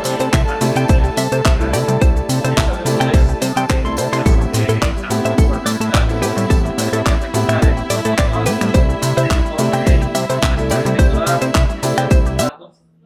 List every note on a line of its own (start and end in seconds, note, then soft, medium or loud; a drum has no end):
0.00 0.58 A3 medium
0.00 0.58 D4 medium
0.00 0.58 E4 medium
0.00 0.59 G4 medium
0.00 4.27 A4 medium
0.00 4.27 A5 medium
0.00 tambourine medium
0.05 0.16 C3 loud
0.05 0.12 C4 medium
0.05 open hi-hat loud
0.05 cabasa medium
0.19 0.29 C3 medium
0.19 0.27 E4 medium
0.19 0.24 C5 medium
0.19 closed hi-hat medium
0.19 tambourine soft
0.19 cabasa soft
0.33 0.44 C2 loud
0.33 0.38 E4 medium
0.33 0.41 E5 loud
0.33 kick loud
0.33 clap loud
0.33 closed hi-hat soft
0.33 tambourine soft
0.33 cabasa soft
0.48 0.55 G3 medium
0.48 tambourine soft
0.48 cabasa soft
0.61 0.72 C3 medium
0.61 1.14 A3 loud
0.61 0.65 A3 loud
0.61 1.14 D4 medium
0.61 1.14 E4 medium
0.61 1.14 G4 loud
0.61 open hi-hat loud
0.61 tambourine medium
0.61 cabasa medium
0.76 0.85 C3 medium
0.76 0.80 C4 medium
0.76 0.86 G5 medium
0.76 closed hi-hat medium
0.76 tambourine soft
0.76 cabasa soft
0.88 1.10 C2 loud
0.88 0.93 E4 medium
0.88 0.97 C5 loud
0.88 kick loud
0.88 closed hi-hat medium
0.88 tambourine medium
0.88 cabasa soft
1.04 1.10 G4 medium
1.04 tambourine soft
1.04 cabasa soft
1.17 1.28 C3 medium
1.17 1.24 G3 medium
1.17 1.22 E5 medium
1.17 open hi-hat loud
1.17 tambourine loud
1.17 cabasa medium
1.32 1.41 C3 loud
1.32 1.38 A3 medium
1.32 1.36 C5 medium
1.32 closed hi-hat medium
1.32 tambourine soft
1.32 cabasa soft
1.45 1.75 C2 medium
1.45 1.56 C4 medium
1.45 1.53 E5 loud
1.45 kick loud
1.45 clap loud
1.45 closed hi-hat medium
1.45 tambourine medium
1.45 cabasa soft
1.60 1.98 A3 medium
1.60 1.98 D4 medium
1.60 1.66 E4 medium
1.60 1.98 E4 medium
1.60 1.99 A4 medium
1.60 tambourine soft
1.60 cabasa soft
1.73 1.84 C3 loud
1.73 1.78 G4 loud
1.73 1.78 D5 medium
1.73 open hi-hat loud
1.73 tambourine medium
1.73 cabasa medium
1.88 1.98 C3 medium
1.88 1.94 G3 loud
1.88 closed hi-hat medium
1.88 tambourine soft
1.88 cabasa soft
2.01 2.22 C2 loud
2.01 2.06 G3 medium
2.01 2.82 A3 medium
2.01 2.82 D4 medium
2.01 2.83 E4 medium
2.01 2.83 G4 medium
2.01 2.09 C5 loud
2.01 kick loud
2.01 closed hi-hat medium
2.01 tambourine medium
2.01 cabasa soft
2.16 2.22 A3 medium
2.16 tambourine soft
2.16 cabasa soft
2.29 2.40 C3 loud
2.29 2.36 C4 medium
2.29 open hi-hat loud
2.29 tambourine medium
2.29 cabasa medium
2.44 2.54 C3 loud
2.44 2.50 E4 medium
2.44 2.48 C5 medium
2.44 closed hi-hat medium
2.44 tambourine soft
2.44 cabasa soft
2.57 2.68 C2 loud
2.57 2.62 E4 medium
2.57 2.65 E5 loud
2.57 kick loud
2.57 clap loud
2.57 closed hi-hat soft
2.57 tambourine medium
2.57 cabasa soft
2.72 2.79 G3 medium
2.72 tambourine soft
2.72 cabasa soft
2.85 2.96 C3 medium
2.85 3.38 A3 loud
2.85 2.90 A3 loud
2.85 3.38 D4 medium
2.85 3.38 E4 medium
2.85 3.39 G4 loud
2.85 open hi-hat loud
2.85 tambourine loud
2.85 cabasa medium
3.00 3.10 C3 medium
3.00 3.04 C4 medium
3.00 3.10 G5 medium
3.00 finger snap medium
3.00 closed hi-hat medium
3.00 tambourine soft
3.00 cabasa soft
3.13 3.34 C2 loud
3.13 3.18 E4 medium
3.13 3.21 C5 medium
3.13 kick loud
3.13 closed hi-hat soft
3.13 tambourine medium
3.13 cabasa soft
3.29 3.35 G4 medium
3.29 tambourine soft
3.29 cabasa soft
3.42 3.52 C3 loud
3.42 3.52 G3 medium
3.42 3.46 C5 medium
3.42 open hi-hat loud
3.42 tambourine medium
3.42 cabasa medium
3.56 3.66 C3 loud
3.56 3.60 G3 loud
3.56 3.63 G5 loud
3.56 closed hi-hat medium
3.56 tambourine soft
3.56 cabasa soft
3.69 3.99 C2 medium
3.69 3.74 G3 loud
3.69 3.81 C5 loud
3.69 kick loud
3.69 clap loud
3.69 closed hi-hat soft
3.69 tambourine medium
3.69 cabasa soft
3.85 4.23 A3 medium
3.85 3.91 A3 loud
3.85 4.23 D4 medium
3.85 4.23 E4 medium
3.85 4.23 A4 medium
3.85 3.95 C6 medium
3.85 tambourine soft
3.85 cabasa soft
3.97 4.08 C3 loud
3.97 4.08 E4 medium
3.97 4.02 C5 medium
3.97 open hi-hat loud
3.97 tambourine loud
3.97 cabasa medium
4.12 4.22 C3 loud
4.12 4.19 E4 medium
4.12 4.17 C6 medium
4.12 finger snap medium
4.12 open hi-hat medium
4.12 tambourine soft
4.12 cabasa soft
4.25 4.46 A1 loud
4.25 4.30 G3 medium
4.25 5.06 B3 medium
4.25 5.07 C4 medium
4.25 12.49 E4 medium
4.25 5.07 E4 medium
4.25 5.07 G4 medium
4.25 4.33 A4 loud
4.25 12.49 E5 medium
4.25 kick loud
4.25 closed hi-hat medium
4.25 tambourine soft
4.25 cabasa soft
4.41 4.47 A3 medium
4.41 tambourine soft
4.41 cabasa soft
4.53 4.64 A2 loud
4.53 4.61 C4 medium
4.53 open hi-hat loud
4.53 tambourine medium
4.53 cabasa medium
4.68 4.78 A2 medium
4.68 4.75 E4 medium
4.68 4.73 A4 medium
4.68 closed hi-hat medium
4.68 tambourine soft
4.68 cabasa soft
4.82 4.93 A1 loud
4.82 4.86 E4 medium
4.82 4.89 D5 loud
4.82 kick loud
4.82 clap loud
4.82 closed hi-hat soft
4.82 tambourine medium
4.82 cabasa soft
4.97 5.03 G3 medium
4.97 tambourine soft
4.97 cabasa soft
5.09 5.21 A2 medium
5.09 5.14 A3 loud
5.09 5.63 B3 loud
5.09 5.63 C4 medium
5.09 5.63 E4 medium
5.09 5.63 G4 loud
5.09 open hi-hat loud
5.09 tambourine medium
5.09 cabasa medium
5.24 5.34 A2 medium
5.24 5.29 C4 medium
5.24 5.35 E5 medium
5.24 closed hi-hat medium
5.24 tambourine soft
5.24 cabasa soft
5.38 5.59 A1 medium
5.38 5.42 E4 medium
5.38 5.45 A4 medium
5.38 kick loud
5.38 closed hi-hat soft
5.38 tambourine medium
5.38 cabasa soft
5.53 5.59 G4 medium
5.53 tambourine soft
5.53 cabasa soft
5.66 5.76 A2 loud
5.66 5.73 G3 medium
5.66 5.70 D5 medium
5.66 open hi-hat loud
5.66 tambourine loud
5.66 cabasa medium
5.80 5.90 A2 loud
5.80 5.87 A3 medium
5.80 5.85 A4 medium
5.80 closed hi-hat medium
5.80 tambourine soft
5.80 cabasa soft
5.94 6.23 A1 medium
5.94 6.05 C4 medium
5.94 6.01 D5 loud
5.94 kick loud
5.94 clap loud
5.94 closed hi-hat soft
5.94 tambourine medium
5.94 cabasa soft
6.09 6.47 B3 medium
6.09 6.47 C4 medium
6.09 6.15 E4 medium
6.09 6.47 E4 medium
6.09 6.47 A4 medium
6.09 tambourine soft
6.09 cabasa soft
6.21 6.32 A2 loud
6.21 6.26 G4 loud
6.21 6.26 B4 medium
6.21 open hi-hat loud
6.21 tambourine medium
6.21 cabasa medium
6.36 6.46 A2 loud
6.36 6.43 G3 loud
6.36 closed hi-hat medium
6.36 tambourine soft
6.36 cabasa soft
6.49 6.71 A1 loud
6.49 6.54 G3 medium
6.49 7.31 B3 medium
6.49 7.31 C4 medium
6.49 7.31 E4 medium
6.49 7.32 G4 medium
6.49 6.57 A4 loud
6.49 kick loud
6.49 closed hi-hat medium
6.49 tambourine medium
6.49 cabasa soft
6.65 6.71 A3 medium
6.65 tambourine soft
6.65 cabasa soft
6.78 6.89 A2 loud
6.78 6.85 C4 medium
6.78 open hi-hat loud
6.78 tambourine loud
6.78 cabasa medium
6.93 7.02 A2 loud
6.93 6.99 E4 medium
6.93 6.97 A4 medium
6.93 closed hi-hat medium
6.93 tambourine soft
6.93 cabasa soft
7.06 7.17 A1 loud
7.06 7.10 E4 medium
7.06 7.13 D5 loud
7.06 kick loud
7.06 clap loud
7.06 closed hi-hat medium
7.06 tambourine medium
7.06 cabasa soft
7.21 7.27 G3 medium
7.21 tambourine soft
7.21 cabasa soft
7.34 7.45 A2 medium
7.34 7.38 A3 loud
7.34 7.87 B3 medium
7.34 7.87 C4 medium
7.34 7.87 E4 medium
7.34 7.87 G4 loud
7.34 open hi-hat loud
7.34 tambourine medium
7.34 cabasa medium
7.48 7.58 A2 medium
7.48 7.53 C4 medium
7.48 7.59 E5 medium
7.48 finger snap medium
7.48 closed hi-hat medium
7.48 tambourine soft
7.48 cabasa soft
7.62 7.83 A1 loud
7.62 7.66 E4 medium
7.62 7.69 A4 loud
7.62 kick loud
7.62 closed hi-hat medium
7.62 tambourine soft
7.62 cabasa soft
7.77 7.83 G4 medium
7.77 tambourine soft
7.77 cabasa soft
7.90 8.01 A2 loud
7.90 7.97 G3 medium
7.90 7.95 D5 medium
7.90 open hi-hat loud
7.90 tambourine medium
7.90 cabasa medium
8.05 8.15 A2 loud
8.05 8.11 A3 medium
8.05 8.09 A4 medium
8.05 closed hi-hat medium
8.05 tambourine soft
8.05 cabasa soft
8.18 8.48 A1 medium
8.18 8.29 C4 medium
8.18 8.26 D5 loud
8.18 kick loud
8.18 clap loud
8.18 closed hi-hat medium
8.18 tambourine soft
8.18 cabasa soft
8.33 8.71 B3 medium
8.33 8.71 C4 medium
8.33 8.39 E4 medium
8.33 8.71 E4 medium
8.33 8.72 A4 medium
8.33 tambourine soft
8.33 cabasa soft
8.46 8.57 A2 loud
8.46 8.50 G4 loud
8.46 8.51 B4 medium
8.46 open hi-hat loud
8.46 tambourine medium
8.46 cabasa medium
8.61 8.71 A2 loud
8.61 8.67 G3 loud
8.61 finger snap medium
8.61 closed hi-hat medium
8.61 tambourine soft
8.61 cabasa soft
8.74 8.95 C2 loud
8.74 8.78 G3 medium
8.74 9.55 A3 medium
8.74 9.55 D4 medium
8.74 9.56 E4 medium
8.74 9.56 G4 loud
8.74 8.82 C5 loud
8.74 kick loud
8.74 closed hi-hat medium
8.74 tambourine medium
8.74 cabasa soft
8.89 8.95 A3 medium
8.89 tambourine soft
8.89 cabasa soft
9.02 9.13 C3 loud
9.02 9.09 C4 medium
9.02 open hi-hat loud
9.02 tambourine medium
9.02 cabasa medium
9.17 9.27 C3 loud
9.17 9.23 E4 medium
9.17 9.21 C5 medium
9.17 closed hi-hat medium
9.17 tambourine soft
9.17 cabasa soft
9.30 9.41 C2 loud
9.30 9.34 E4 medium
9.30 9.38 E5 loud
9.30 kick loud
9.30 clap loud
9.30 closed hi-hat medium
9.30 tambourine medium
9.30 cabasa soft
9.45 9.51 G3 medium
9.45 tambourine soft
9.45 cabasa soft
9.58 9.69 C3 medium
9.58 10.11 A3 loud
9.58 9.63 A3 loud
9.58 10.11 D4 medium
9.58 10.12 E4 medium
9.58 10.12 G4 loud
9.58 open hi-hat loud
9.58 tambourine medium
9.58 cabasa medium
9.73 9.83 C3 medium
9.73 9.77 C4 medium
9.73 9.83 G5 medium
9.73 closed hi-hat medium
9.73 tambourine soft
9.73 cabasa soft
9.86 10.07 C2 loud
9.86 9.91 E4 medium
9.86 9.94 C5 loud
9.86 kick loud
9.86 closed hi-hat medium
9.86 tambourine medium
9.86 cabasa soft
10.01 10.08 G4 medium
10.01 tambourine soft
10.01 cabasa soft
10.15 10.25 C3 medium
10.15 10.22 G3 medium
10.15 10.19 E5 medium
10.15 open hi-hat loud
10.15 tambourine medium
10.15 cabasa medium
10.29 10.39 C3 loud
10.29 10.36 A3 medium
10.29 10.33 C5 medium
10.29 closed hi-hat medium
10.29 tambourine soft
10.29 cabasa soft
10.42 10.73 C2 medium
10.42 10.53 C4 medium
10.42 10.50 E5 loud
10.42 kick loud
10.42 clap loud
10.42 closed hi-hat medium
10.42 tambourine soft
10.42 cabasa soft
10.57 10.95 A3 medium
10.57 10.95 D4 medium
10.57 10.64 E4 medium
10.57 10.96 E4 medium
10.57 10.96 A4 medium
10.57 tambourine soft
10.57 cabasa soft
10.70 10.81 C3 loud
10.70 10.75 G4 loud
10.70 10.75 D5 medium
10.70 open hi-hat loud
10.70 tambourine medium
10.70 cabasa medium
10.85 10.95 C3 loud
10.85 10.92 G3 loud
10.85 closed hi-hat medium
10.85 tambourine soft
10.85 cabasa soft
10.98 11.19 C2 loud
10.98 11.03 G3 medium
10.98 11.79 A3 medium
10.98 11.79 D4 medium
10.98 11.80 E4 medium
10.98 11.80 G4 medium
10.98 11.06 C5 loud
10.98 kick loud
10.98 closed hi-hat medium
10.98 tambourine medium
10.98 cabasa soft
11.13 11.20 A3 medium
11.13 tambourine soft
11.13 cabasa soft
11.26 11.37 C3 loud
11.26 11.34 C4 medium
11.26 open hi-hat loud
11.26 tambourine medium
11.26 cabasa medium
11.41 11.51 C3 medium
11.41 11.48 E4 medium
11.41 11.46 C5 medium
11.41 closed hi-hat medium
11.41 tambourine soft
11.41 cabasa soft
11.54 11.66 C2 loud
11.54 11.59 E4 medium
11.54 11.62 E5 loud
11.54 kick loud
11.54 clap loud
11.54 closed hi-hat medium
11.54 tambourine medium
11.54 cabasa soft
11.70 11.76 G3 medium
11.70 tambourine soft
11.70 cabasa soft
11.82 11.93 C3 medium
11.82 12.35 A3 medium
11.82 11.87 A3 loud
11.82 12.36 D4 medium
11.82 12.36 E4 medium
11.82 12.36 G4 loud
11.82 open hi-hat loud
11.82 tambourine loud
11.82 cabasa medium
11.97 12.07 C3 medium
11.97 12.01 C4 medium
11.97 12.08 G5 medium
11.97 finger snap medium
11.97 closed hi-hat medium
11.97 tambourine soft
11.97 cabasa soft
12.10 12.40 C2 medium
12.10 12.15 E4 medium
12.10 12.18 C5 loud
12.10 kick loud
12.10 closed hi-hat medium
12.10 tambourine medium
12.10 cabasa soft
12.25 12.32 G4 medium
12.25 tambourine soft
12.25 cabasa soft
12.39 12.49 C3 medium
12.39 12.46 G4 medium
12.39 12.43 E5 medium
12.39 open hi-hat loud
12.39 tambourine medium
12.39 cabasa medium